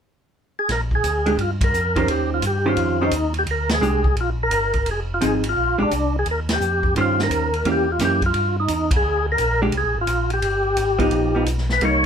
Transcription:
0.59 0.71 G#4 medium
0.69 1.03 A#1 medium
0.69 0.81 A#4 medium
0.69 kick soft
0.69 snare soft
0.69 ride medium
0.91 kick soft
0.95 1.37 G#4 medium
1.04 1.38 D2 medium
1.04 kick soft
1.04 hi-hat pedal medium
1.04 ride medium
1.26 1.37 G#3 medium
1.26 1.38 D4 medium
1.26 1.38 G4 medium
1.26 ride soft
1.38 1.72 G2 medium
1.38 1.51 F4 medium
1.38 kick soft
1.38 ride soft
1.61 2.11 A#4 medium
1.61 kick medium
1.61 ride medium
1.73 2.07 F2 medium
1.73 hi-hat pedal medium
1.96 2.41 D#3 medium
1.96 2.41 C#4 medium
1.96 2.41 G4 medium
1.96 2.41 C5 medium
1.96 kick soft
1.96 ride soft
2.07 2.42 D#2 medium
2.07 2.30 G4 medium
2.07 kick soft
2.07 ride medium
2.34 2.45 F4 medium
2.42 2.77 G2 medium
2.42 kick soft
2.42 hi-hat pedal medium
2.42 ride medium
2.47 2.66 G4 medium
2.66 2.98 D#3 medium
2.66 2.98 C#4 medium
2.66 3.03 F4 medium
2.66 2.98 G4 medium
2.66 2.99 C5 medium
2.77 3.11 F2 medium
2.77 kick soft
2.77 ride soft
3.01 3.12 D#3 medium
3.01 3.12 C#4 medium
3.01 3.33 D#4 medium
3.01 3.12 G4 medium
3.01 3.12 C5 medium
3.11 3.46 D#2 medium
3.11 kick soft
3.11 hi-hat pedal medium
3.11 ride medium
3.34 ride soft
3.39 3.43 G4 medium
3.46 3.81 D2 medium
3.46 kick soft
3.46 ride medium
3.51 3.70 A#4 medium
3.69 snare medium
3.69 ride medium
3.74 4.16 G#4 medium
3.81 4.16 C2 medium
3.81 4.02 G#3 soft
3.81 4.02 D4 medium
3.81 4.03 G4 medium
3.81 hi-hat pedal soft
4.04 kick medium
4.16 4.50 A#1 medium
4.16 kick soft
4.16 ride soft
4.21 4.30 F4 medium
4.43 4.90 A#4 medium
4.51 4.85 G1 medium
4.51 kick soft
4.51 hi-hat pedal soft
4.51 ride medium
4.73 kick soft
4.73 ride soft
4.86 5.20 F1 medium
4.86 kick soft
4.86 ride medium
4.91 5.00 G#4 medium
5.14 5.24 F4 medium
5.21 5.55 G#1 medium
5.21 5.41 F3 soft
5.21 5.42 C4 medium
5.21 5.42 D#4 medium
5.21 5.42 G#4 medium
5.21 kick soft
5.21 hi-hat pedal medium
5.21 ride medium
5.26 5.35 G#4 medium
5.44 ride medium
5.49 5.79 F4 medium
5.56 5.77 A#1 medium
5.56 kick soft
5.78 5.85 A#1 soft
5.78 5.89 G#3 medium
5.78 5.90 D4 medium
5.78 5.90 G4 medium
5.83 6.16 D4 medium
5.91 6.25 C2 medium
5.91 kick soft
5.91 hi-hat pedal medium
5.91 ride medium
6.19 6.28 G#4 medium
6.26 6.59 D#2 medium
6.26 kick soft
6.26 ride medium
6.31 6.40 A#4 medium
6.49 snare medium
6.49 ride medium
6.54 6.95 G4 medium
6.60 6.94 F2 medium
6.60 hi-hat pedal soft
6.83 kick medium
6.96 7.29 G2 medium
6.96 7.49 D#3 medium
6.96 7.49 C#4 medium
6.96 7.49 G4 soft
6.96 7.49 C5 medium
6.96 kick soft
6.96 ride medium
7.01 7.21 F4 medium
7.19 snare soft
7.23 7.69 A#4 medium
7.30 7.64 D#2 medium
7.30 kick soft
7.30 hi-hat pedal soft
7.30 ride medium
7.54 ride soft
7.64 7.98 E2 medium
7.64 7.85 E3 soft
7.64 7.86 A#3 medium
7.64 7.86 C#4 medium
7.64 7.86 G4 medium
7.64 kick soft
7.64 ride soft
7.72 7.91 G4 medium
7.92 8.01 F4 medium
7.99 8.33 F#2 medium
7.99 8.20 E3 soft
7.99 8.21 A#3 soft
7.99 8.20 C#4 medium
7.99 8.21 G4 medium
7.99 kick soft
7.99 snare soft
7.99 hi-hat pedal medium
7.99 ride medium
8.05 8.23 G4 medium
8.22 kick soft
8.22 ride soft
8.26 8.56 F4 medium
8.34 8.68 G2 medium
8.34 kick soft
8.34 ride medium
8.60 8.91 D#4 medium
8.68 9.02 E2 medium
8.68 kick soft
8.68 hi-hat pedal medium
8.68 ride medium
8.91 kick medium
8.91 ride medium
8.96 9.26 G#4 medium
9.02 9.37 D2 medium
9.32 9.61 A#4 loud
9.38 9.72 A#1 medium
9.38 kick soft
9.38 hi-hat pedal medium
9.38 ride medium
9.62 9.72 G#3 medium
9.62 9.72 D4 medium
9.62 9.73 G4 medium
9.72 9.84 C2 medium
9.72 kick soft
9.72 ride soft
9.78 9.98 G#4 medium
9.84 9.96 A#1 medium
9.95 10.06 G#1 medium
10.01 10.31 F4 loud
10.07 10.41 A#1 medium
10.07 kick soft
10.07 hi-hat pedal soft
10.07 ride medium
10.30 11.44 G4 medium
10.30 ride soft
10.42 10.76 G1 medium
10.42 kick soft
10.42 ride medium
10.76 11.10 G#1 medium
10.76 kick soft
10.76 hi-hat pedal soft
10.76 ride medium
10.99 11.32 F3 medium
10.99 11.32 B3 medium
10.99 11.32 D#4 medium
10.99 kick medium
10.99 ride soft
11.11 11.45 A#1 medium
11.11 kick soft
11.11 ride soft
11.35 11.46 F3 medium
11.35 11.46 B3 medium
11.35 11.46 D#4 medium
11.46 11.80 B1 medium
11.46 kick soft
11.46 hi-hat pedal medium
11.46 ride medium
11.58 snare soft
11.69 11.83 B4 medium
11.69 snare soft
11.81 12.06 C2 medium
11.81 12.02 G3 soft
11.81 12.02 A#3 soft
11.81 12.02 D#4 soft
11.81 kick soft
11.81 ride medium
11.85 12.04 C#5 medium

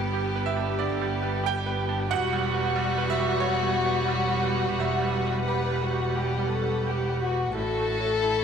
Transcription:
0.00 2.13 G1 medium
0.00 0.76 G2 medium
0.00 1.01 G3 medium
0.00 2.11 G3 soft
0.00 2.08 B3 medium
0.00 2.07 G4 medium
0.00 2.11 G4 soft
0.00 0.35 B4 medium
0.00 2.11 B4 soft
0.13 0.49 G4 medium
0.35 0.71 B4 medium
0.46 0.77 E5 medium
0.56 0.92 D4 medium
0.79 1.14 D3 medium
0.79 1.41 D5 medium
1.01 1.37 G3 medium
1.23 1.58 B4 medium
1.44 1.80 G4 medium
1.44 1.77 G5 loud
1.66 2.02 B4 medium
1.89 2.11 D4 medium
2.11 7.55 E1 medium
2.11 3.38 E2 medium
2.11 7.30 G3 medium
2.11 7.52 G3 medium
2.11 5.38 F#4 loud
2.11 7.51 B4 medium
2.11 3.05 F#5 loud
2.11 7.55 F#5 medium
2.33 2.68 G3 medium
2.54 2.89 B4 medium
2.76 3.11 G3 medium
2.98 3.33 B4 medium
3.10 3.40 E5 loud
3.19 3.55 F#4 medium
3.40 3.77 B2 medium
3.40 4.39 C#5 loud
3.63 3.99 G3 medium
3.85 4.23 B4 medium
4.08 4.46 G3 medium
4.31 4.41 B4 medium
4.43 4.77 B4 medium
4.55 4.93 F#4 soft
4.78 6.13 E2 medium
4.78 6.82 E5 medium
5.01 5.39 G3 soft
5.25 5.62 B4 soft
5.48 5.85 G4 medium
5.48 5.80 B4 medium
5.71 6.08 B4 medium
5.83 6.17 F#4 medium
5.93 6.30 F#4 soft
6.16 6.53 B2 medium
6.16 6.51 G4 medium
6.39 6.76 G3 soft
6.50 6.85 A4 medium
6.62 6.99 B4 soft
6.86 7.23 G4 soft
6.86 7.21 G4 medium
7.08 7.45 B4 soft
7.21 7.54 F#4 medium
7.31 7.54 F#4 soft
7.54 8.44 A1 medium
7.54 8.44 A2 medium
7.54 8.44 A3 soft
7.54 8.44 E4 soft
7.54 8.24 F#4 medium
7.54 8.44 A4 medium
7.54 8.44 E5 soft
7.77 8.13 A3 soft
8.00 8.36 C#5 soft
8.22 8.44 E4 medium
8.22 8.44 A4 soft

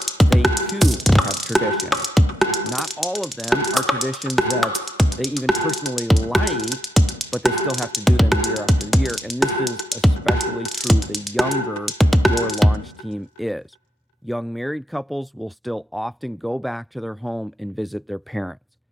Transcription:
0.02 closed hi-hat soft
0.08 closed hi-hat medium
0.20 kick loud
0.20 closed hi-hat soft
0.32 kick loud
0.45 kick medium
0.45 cross-stick loud
0.45 closed hi-hat soft
0.57 closed hi-hat medium
0.69 closed hi-hat soft
0.82 kick medium
0.82 closed hi-hat medium
0.82 cabasa medium
0.85 cabasa soft
0.88 cabasa soft
0.91 closed hi-hat soft
0.91 cabasa soft
1.00 closed hi-hat soft
1.06 kick soft
1.06 closed hi-hat medium
1.09 kick medium
1.12 kick medium
1.12 closed hi-hat soft
1.15 kick medium
1.15 closed hi-hat soft
1.15 percussion blips soft
1.22 closed hi-hat soft
1.25 closed hi-hat soft
1.28 closed hi-hat soft
1.31 closed hi-hat medium
1.34 closed hi-hat soft
1.37 closed hi-hat soft
1.40 closed hi-hat soft
1.43 closed hi-hat soft
1.49 closed hi-hat soft
1.52 cross-stick loud
1.52 closed hi-hat soft
1.55 closed hi-hat medium
1.80 closed hi-hat medium
1.92 closed hi-hat soft
1.92 percussion blips medium
1.95 closed hi-hat soft
1.97 closed hi-hat soft
2.00 closed hi-hat soft
2.02 closed hi-hat soft
2.05 closed hi-hat medium
2.17 kick loud
2.17 closed hi-hat soft
2.41 cross-stick loud
2.41 closed hi-hat soft
2.54 closed hi-hat medium
2.66 closed hi-hat soft
2.69 closed hi-hat soft
2.72 closed hi-hat soft
2.75 closed hi-hat soft
2.78 closed hi-hat medium
2.81 closed hi-hat soft
2.85 closed hi-hat soft
2.88 closed hi-hat soft
2.91 closed hi-hat soft
3.03 closed hi-hat medium
3.15 closed hi-hat soft
3.24 closed hi-hat soft
3.32 closed hi-hat soft
3.40 closed hi-hat soft
3.44 closed hi-hat soft
3.48 closed hi-hat soft
3.52 cross-stick loud
3.64 closed hi-hat soft
3.68 closed hi-hat soft
3.71 closed hi-hat soft
3.74 closed hi-hat soft
3.77 closed hi-hat medium
3.77 cabasa medium
3.77 percussion blips soft
3.83 closed hi-hat soft
3.89 percussion blips medium
4.01 closed hi-hat loud
4.14 closed hi-hat soft
4.22 closed hi-hat soft
4.30 closed hi-hat soft
4.38 cross-stick loud
4.38 closed hi-hat soft
4.51 closed hi-hat loud
4.63 closed hi-hat soft
4.63 percussion blips medium
4.75 closed hi-hat medium
4.75 cabasa medium
4.88 closed hi-hat soft
5.00 kick loud
5.00 closed hi-hat medium
5.12 closed hi-hat soft
5.24 closed hi-hat medium
5.37 closed hi-hat soft
5.49 cross-stick loud
5.55 closed hi-hat medium
5.61 closed hi-hat soft
5.69 closed hi-hat soft
5.74 closed hi-hat medium
5.78 closed hi-hat soft
5.86 closed hi-hat soft
5.98 closed hi-hat medium
6.10 kick loud
6.17 closed hi-hat soft
6.35 kick medium
6.35 cross-stick loud
6.35 closed hi-hat soft
6.47 closed hi-hat loud
6.60 closed hi-hat soft
6.64 closed hi-hat soft
6.68 closed hi-hat soft
6.72 closed hi-hat medium
6.84 closed hi-hat soft
6.96 kick loud
6.96 closed hi-hat medium
7.09 closed hi-hat soft
7.21 closed hi-hat medium
7.33 closed hi-hat soft
7.46 cross-stick loud
7.46 closed hi-hat loud
7.58 closed hi-hat soft
7.70 closed hi-hat soft
7.74 closed hi-hat soft
7.78 closed hi-hat medium
7.83 closed hi-hat soft
7.95 closed hi-hat loud
8.07 kick loud
8.07 closed hi-hat soft
8.19 kick loud
8.32 kick medium
8.32 cross-stick loud
8.32 closed hi-hat soft
8.44 closed hi-hat medium
8.56 closed hi-hat soft
8.69 kick medium
8.69 closed hi-hat medium
8.81 closed hi-hat soft
8.93 kick loud
8.93 closed hi-hat medium
9.06 closed hi-hat soft
9.10 closed hi-hat soft
9.14 closed hi-hat soft
9.18 closed hi-hat medium
9.30 closed hi-hat soft
9.42 cross-stick loud
9.42 closed hi-hat medium
9.49 closed hi-hat soft
9.67 closed hi-hat medium
9.79 closed hi-hat soft
9.92 closed hi-hat medium
10.04 kick loud
10.04 closed hi-hat soft
10.28 kick medium
10.28 cross-stick loud
10.41 closed hi-hat medium
10.65 closed hi-hat soft
10.68 closed hi-hat soft
10.72 closed hi-hat soft
10.75 closed hi-hat soft
10.78 closed hi-hat soft
10.81 closed hi-hat soft
10.84 closed hi-hat medium
10.87 kick loud
10.87 closed hi-hat medium
10.90 closed hi-hat medium
11.02 closed hi-hat soft
11.15 closed hi-hat medium
11.27 closed hi-hat soft
11.39 cross-stick loud
11.39 closed hi-hat medium
11.51 closed hi-hat soft
11.88 closed hi-hat medium
12.01 kick loud
12.01 closed hi-hat soft
12.13 kick loud
12.13 closed hi-hat soft
12.25 kick medium
12.25 cross-stick loud
12.37 closed hi-hat medium
12.50 closed hi-hat soft
12.54 closed hi-hat soft
12.58 closed hi-hat soft
12.62 kick loud

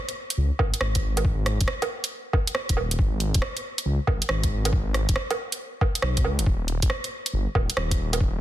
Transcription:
0.09 closed hi-hat soft
0.30 closed hi-hat medium
0.38 0.51 C#2 medium
0.59 0.73 G#1 medium
0.59 kick loud
0.59 low woodblock soft
0.74 closed hi-hat medium
0.81 1.59 G#1 loud
0.81 cross-stick loud
0.95 kick medium
0.95 closed hi-hat soft
1.17 closed hi-hat medium
1.17 low woodblock soft
1.25 kick loud
1.46 cross-stick medium
1.46 closed hi-hat soft
1.61 1.68 D#1 medium
1.61 kick loud
1.61 closed hi-hat medium
1.68 cross-stick loud
1.82 closed hi-hat soft
1.82 low woodblock medium
2.04 closed hi-hat medium
2.33 kick loud
2.33 low woodblock soft
2.47 closed hi-hat medium
2.55 cross-stick loud
2.69 2.98 D#1 medium
2.69 kick medium
2.69 closed hi-hat soft
2.77 low woodblock soft
2.91 closed hi-hat medium
2.99 3.33 G#1 loud
2.99 kick loud
3.20 closed hi-hat soft
3.34 3.42 D#1 medium
3.34 kick loud
3.34 closed hi-hat medium
3.42 cross-stick loud
3.57 closed hi-hat soft
3.78 closed hi-hat medium
3.86 3.99 C#2 medium
4.07 4.21 G#1 medium
4.07 kick loud
4.07 low woodblock soft
4.22 closed hi-hat medium
4.29 5.07 G#1 loud
4.29 cross-stick loud
4.43 kick medium
4.43 closed hi-hat soft
4.65 closed hi-hat medium
4.65 low woodblock soft
4.73 kick loud
4.94 cross-stick medium
4.94 closed hi-hat soft
5.09 5.16 D#1 medium
5.09 kick loud
5.09 closed hi-hat medium
5.16 cross-stick loud
5.31 closed hi-hat soft
5.31 low woodblock medium
5.52 closed hi-hat medium
5.81 kick loud
5.81 low woodblock soft
5.95 closed hi-hat medium
6.02 6.26 B1 medium
6.02 cross-stick loud
6.17 kick medium
6.17 closed hi-hat soft
6.24 6.40 C#2 medium
6.24 low woodblock soft
6.39 6.46 F#1 loud
6.39 closed hi-hat medium
6.46 6.81 D#1 loud
6.46 kick loud
6.68 closed hi-hat soft
6.82 6.89 A#1 medium
6.82 kick loud
6.82 closed hi-hat medium
6.90 cross-stick loud
7.04 closed hi-hat soft
7.26 closed hi-hat soft
7.33 7.47 G1 medium
7.55 7.69 D#1 medium
7.55 kick loud
7.55 low woodblock soft
7.70 closed hi-hat soft
7.77 8.40 D#1 loud
7.77 cross-stick loud
7.91 kick medium
7.91 closed hi-hat soft
8.13 closed hi-hat medium
8.13 low woodblock soft
8.20 kick loud

